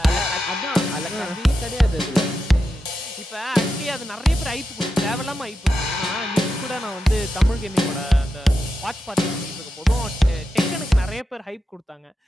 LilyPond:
\new DrumStaff \with { instrumentName = "Drums" } \drummode { \time 4/4 \tempo 4 = 86 <cymc bd>4 <hho sn>4 <hho bd>8 bd16 sn16 <hho sn>8 bd8 | hho4 <hho sn>4 <hho bd>8. sn16 <hho sn>4 | <cymc bd>8 sn8 <hho sn>4 <hho bd>8 bd8 <hho sn>8 bd8 | <hho bd>4 <hho sn>4 <hho bd>8 bd8 <hho sn>8 bd8 | }